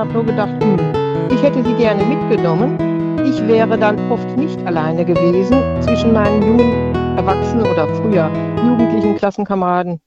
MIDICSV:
0, 0, Header, 1, 2, 480
1, 0, Start_track
1, 0, Key_signature, 4, "major"
1, 0, Tempo, 687285
1, 664, Time_signature, 3, 2, 24, 8
1, 1156, Tempo, 746269
1, 1636, Tempo, 800000
1, 2596, Tempo, 770218
1, 3556, Tempo, 713436
1, 4516, Tempo, 688073
1, 6056, End_track
2, 0, Start_track
2, 0, Title_t, "Nylon-string guitar"
2, 0, Program_c, 0, 24
2, 0, Note_on_c, 0, 47, 77
2, 0, Note_on_c, 0, 59, 60
2, 0, Note_on_c, 0, 71, 90
2, 68, Note_on_c, 0, 51, 55
2, 185, Note_off_c, 0, 59, 0
2, 193, Note_on_c, 0, 59, 59
2, 297, Note_off_c, 0, 51, 0
2, 306, Note_on_c, 0, 51, 55
2, 395, Note_off_c, 0, 71, 0
2, 422, Note_off_c, 0, 51, 0
2, 423, Note_off_c, 0, 59, 0
2, 427, Note_on_c, 0, 69, 83
2, 430, Note_on_c, 0, 51, 53
2, 432, Note_on_c, 0, 59, 57
2, 537, Note_off_c, 0, 59, 0
2, 543, Note_off_c, 0, 69, 0
2, 545, Note_on_c, 0, 59, 55
2, 546, Note_on_c, 0, 68, 67
2, 634, Note_off_c, 0, 47, 0
2, 642, Note_off_c, 0, 51, 0
2, 656, Note_off_c, 0, 68, 0
2, 658, Note_on_c, 0, 69, 91
2, 664, Note_off_c, 0, 59, 0
2, 666, Note_on_c, 0, 49, 71
2, 802, Note_on_c, 0, 52, 55
2, 894, Note_off_c, 0, 69, 0
2, 907, Note_off_c, 0, 52, 0
2, 908, Note_on_c, 0, 71, 81
2, 912, Note_off_c, 0, 49, 0
2, 915, Note_on_c, 0, 52, 53
2, 919, Note_on_c, 0, 56, 56
2, 1028, Note_off_c, 0, 56, 0
2, 1036, Note_on_c, 0, 56, 50
2, 1146, Note_off_c, 0, 71, 0
2, 1154, Note_off_c, 0, 52, 0
2, 1154, Note_on_c, 0, 69, 76
2, 1162, Note_on_c, 0, 52, 52
2, 1267, Note_off_c, 0, 56, 0
2, 1275, Note_on_c, 0, 56, 54
2, 1375, Note_off_c, 0, 52, 0
2, 1377, Note_off_c, 0, 69, 0
2, 1379, Note_off_c, 0, 56, 0
2, 1380, Note_on_c, 0, 68, 74
2, 1383, Note_on_c, 0, 52, 48
2, 1387, Note_on_c, 0, 56, 53
2, 1506, Note_off_c, 0, 52, 0
2, 1513, Note_on_c, 0, 52, 50
2, 1618, Note_off_c, 0, 56, 0
2, 1619, Note_off_c, 0, 68, 0
2, 1621, Note_on_c, 0, 66, 74
2, 1626, Note_on_c, 0, 56, 52
2, 1746, Note_off_c, 0, 52, 0
2, 1753, Note_on_c, 0, 52, 47
2, 1853, Note_off_c, 0, 66, 0
2, 1864, Note_off_c, 0, 52, 0
2, 1867, Note_off_c, 0, 56, 0
2, 1871, Note_on_c, 0, 52, 42
2, 1871, Note_on_c, 0, 64, 66
2, 1874, Note_on_c, 0, 56, 46
2, 1985, Note_off_c, 0, 56, 0
2, 1992, Note_on_c, 0, 56, 46
2, 2088, Note_off_c, 0, 52, 0
2, 2101, Note_on_c, 0, 63, 65
2, 2102, Note_off_c, 0, 64, 0
2, 2108, Note_on_c, 0, 47, 57
2, 2113, Note_off_c, 0, 56, 0
2, 2219, Note_on_c, 0, 54, 44
2, 2338, Note_off_c, 0, 54, 0
2, 2344, Note_on_c, 0, 54, 43
2, 2348, Note_on_c, 0, 59, 45
2, 2450, Note_off_c, 0, 59, 0
2, 2457, Note_on_c, 0, 59, 40
2, 2573, Note_off_c, 0, 54, 0
2, 2581, Note_on_c, 0, 54, 46
2, 2699, Note_off_c, 0, 59, 0
2, 2707, Note_on_c, 0, 59, 42
2, 2823, Note_off_c, 0, 54, 0
2, 2828, Note_off_c, 0, 59, 0
2, 2830, Note_on_c, 0, 54, 44
2, 2836, Note_on_c, 0, 59, 45
2, 2945, Note_off_c, 0, 54, 0
2, 2952, Note_on_c, 0, 54, 44
2, 3051, Note_off_c, 0, 63, 0
2, 3073, Note_off_c, 0, 59, 0
2, 3080, Note_on_c, 0, 59, 43
2, 3188, Note_off_c, 0, 54, 0
2, 3196, Note_on_c, 0, 54, 40
2, 3306, Note_off_c, 0, 54, 0
2, 3309, Note_off_c, 0, 59, 0
2, 3313, Note_on_c, 0, 54, 40
2, 3316, Note_on_c, 0, 59, 42
2, 3316, Note_on_c, 0, 73, 72
2, 3423, Note_off_c, 0, 73, 0
2, 3424, Note_off_c, 0, 59, 0
2, 3426, Note_on_c, 0, 71, 54
2, 3431, Note_on_c, 0, 59, 43
2, 3527, Note_off_c, 0, 54, 0
2, 3528, Note_off_c, 0, 47, 0
2, 3541, Note_off_c, 0, 71, 0
2, 3541, Note_on_c, 0, 40, 73
2, 3543, Note_on_c, 0, 73, 89
2, 3550, Note_off_c, 0, 59, 0
2, 3703, Note_on_c, 0, 47, 55
2, 3778, Note_off_c, 0, 73, 0
2, 3781, Note_on_c, 0, 75, 95
2, 3867, Note_on_c, 0, 56, 57
2, 4020, Note_off_c, 0, 75, 0
2, 4032, Note_on_c, 0, 59, 59
2, 4033, Note_on_c, 0, 73, 96
2, 4141, Note_off_c, 0, 73, 0
2, 4143, Note_on_c, 0, 69, 81
2, 4175, Note_off_c, 0, 56, 0
2, 4184, Note_on_c, 0, 56, 56
2, 4258, Note_off_c, 0, 69, 0
2, 4260, Note_on_c, 0, 71, 94
2, 4340, Note_off_c, 0, 47, 0
2, 4348, Note_on_c, 0, 47, 58
2, 4495, Note_off_c, 0, 56, 0
2, 4497, Note_off_c, 0, 71, 0
2, 4500, Note_on_c, 0, 66, 86
2, 4503, Note_on_c, 0, 56, 61
2, 4649, Note_off_c, 0, 59, 0
2, 4657, Note_on_c, 0, 59, 55
2, 4742, Note_off_c, 0, 66, 0
2, 4748, Note_on_c, 0, 68, 74
2, 4822, Note_off_c, 0, 56, 0
2, 4831, Note_on_c, 0, 56, 61
2, 4966, Note_off_c, 0, 40, 0
2, 4986, Note_off_c, 0, 68, 0
2, 4989, Note_on_c, 0, 71, 90
2, 4991, Note_off_c, 0, 59, 0
2, 4993, Note_on_c, 0, 44, 75
2, 4997, Note_off_c, 0, 47, 0
2, 4997, Note_off_c, 0, 56, 0
2, 5157, Note_on_c, 0, 52, 61
2, 5321, Note_on_c, 0, 56, 64
2, 5476, Note_on_c, 0, 64, 61
2, 5632, Note_off_c, 0, 71, 0
2, 5635, Note_on_c, 0, 68, 66
2, 5780, Note_off_c, 0, 64, 0
2, 5789, Note_on_c, 0, 64, 64
2, 5876, Note_off_c, 0, 52, 0
2, 5949, Note_off_c, 0, 68, 0
2, 5958, Note_on_c, 0, 68, 72
2, 6035, Note_off_c, 0, 56, 0
2, 6056, Note_off_c, 0, 44, 0
2, 6056, Note_off_c, 0, 64, 0
2, 6056, Note_off_c, 0, 68, 0
2, 6056, End_track
0, 0, End_of_file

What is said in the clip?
habe nur gedacht, hm, ich hätte sie gerne mitgenommen. Ich wäre dann oft nicht alleine gewesen zwischen meinen jungen Erwachsenen oder früher jugendlichen Klassenkameraden,